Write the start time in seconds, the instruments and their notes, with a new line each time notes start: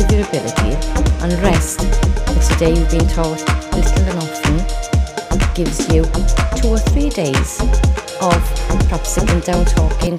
Already playing: string section D#4 A#4 G5
0.09 kick, closed hi-hat, ride, shaker
0.23 cross-stick, clap, closed hi-hat, shaker
0.34 open hi-hat
0.47 closed hi-hat, shaker
0.58 fm bass D#1, kick, clap, closed hi-hat, ride, shaker
0.71 closed hi-hat, shaker
0.82 open hi-hat
0.96 fm bass A#1, shaker
1.06 kick, closed hi-hat, ride, shaker
1.20 closed hi-hat, shaker
1.30 open hi-hat
1.44 fm bass D#1, shaker
1.54 kick, clap, closed hi-hat, ride, shaker
1.68 closed hi-hat, shaker
1.79 fm bass D#1, string section F5, open hi-hat
1.92 cross-stick, open hi-hat, shaker
2.03 fm bass D#1, kick, closed hi-hat, ride, shaker
2.17 cross-stick, closed hi-hat, shaker
2.27 fm bass A#1, open hi-hat
2.41 closed hi-hat, shaker
2.51 kick, clap, closed hi-hat, ride, shaker
2.65 fm bass G1, closed hi-hat, shaker
2.76 open hi-hat
2.90 shaker
3.00 fm bass D#1, kick, closed hi-hat, ride, shaker
3.13 closed hi-hat, shaker
3.24 open hi-hat
3.38 shaker
3.48 kick, clap, closed hi-hat, ride, shaker
3.62 closed hi-hat, shaker
3.72 fm bass F1, open hi-hat
3.86 cross-stick, shaker
3.96 kick, closed hi-hat, ride, shaker
4.10 cross-stick, clap, closed hi-hat, shaker
4.21 open hi-hat
4.34 closed hi-hat, shaker
4.45 fm bass D#1, kick, clap, closed hi-hat, ride, shaker
4.58 closed hi-hat, shaker
4.69 open hi-hat
4.83 closed hi-hat, shaker
4.93 kick, closed hi-hat, ride, shaker
5.07 closed hi-hat, shaker
5.17 cross-stick, open hi-hat
5.31 fm bass D#1, closed hi-hat, shaker
5.41 kick, clap, closed hi-hat, ride, shaker
5.55 closed hi-hat, shaker
5.66 snare, open hi-hat
5.79 snare, open hi-hat, shaker
5.90 fm bass F1, string section F4, kick, closed hi-hat, ride, shaker
6.04 string section C5, cross-stick, closed hi-hat, shaker
6.14 fm bass D#1, open hi-hat
6.28 closed hi-hat, shaker
6.33 string section G#5
6.38 kick, clap, closed hi-hat, ride, shaker
6.52 fm bass G#1, closed hi-hat, shaker
6.63 open hi-hat
6.77 shaker
6.87 fm bass F1, kick, closed hi-hat, ride, shaker
7.00 closed hi-hat, shaker
7.11 open hi-hat
7.25 shaker
7.35 kick, clap, closed hi-hat, ride, shaker
7.49 closed hi-hat, shaker
7.59 fm bass G1, open hi-hat
7.73 cross-stick, shaker
7.84 kick, closed hi-hat, ride, shaker
7.97 cross-stick, clap, closed hi-hat, shaker
8.08 open hi-hat
8.21 closed hi-hat, shaker
8.32 fm bass F1, kick, clap, closed hi-hat, ride, shaker
8.46 closed hi-hat, shaker
8.56 open hi-hat
8.70 fm bass D#1, shaker
8.80 kick, closed hi-hat, ride, shaker
8.94 closed hi-hat, shaker
9.05 open hi-hat
9.18 fm bass F1, shaker
9.29 kick, clap, closed hi-hat, ride, shaker
9.42 closed hi-hat, shaker
9.53 fm bass F1, open hi-hat
9.67 cross-stick, open hi-hat, shaker
9.77 fm bass F1, kick, closed hi-hat, ride, shaker
9.91 cross-stick, closed hi-hat, shaker
10.01 fm bass D#1, open hi-hat